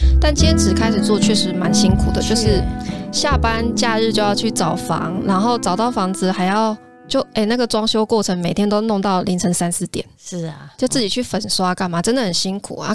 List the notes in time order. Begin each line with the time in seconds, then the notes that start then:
Already playing: C2 G3 C4 E4 B4
0.23 shaker
0.37 E2 D3 G#3 B3 E4, closed hi-hat
0.42 E4
0.78 D3 G#3 B3
0.83 D4
0.98 C#4
1.06 D4
1.21 snare, closed hi-hat
1.63 D3 G#3 B3
1.68 D4
1.89 D2, kick
2.05 closed hi-hat
2.46 kick
2.86 D5, snare, closed hi-hat
3.15 D4 B4
3.31 D2 B3 G#4
3.55 G#3 E4
3.71 C3 G3 A3
3.77 E4
4.10 C3 G3 A3
4.15 B3
4.56 B3
4.92 C3 B3
4.98 G3 A3 C4 E4
5.81 E4
6.65 B3
7.04 D3 G3 B3
7.09 F4
7.45 D3 G3 B3
7.50 F4
8.29 D3 G3 B3
8.35 E4
9.58 B3 G4
9.81 A4
9.98 D4 B4
10.23 F4 D5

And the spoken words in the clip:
但兼职开始做确实蛮辛苦的，就是下班假日就要去找房，然后找到房子还要。就哎、欸，那个装修过程每天都弄到凌晨三四点，是啊，就自己去粉刷干嘛，真的很辛苦啊。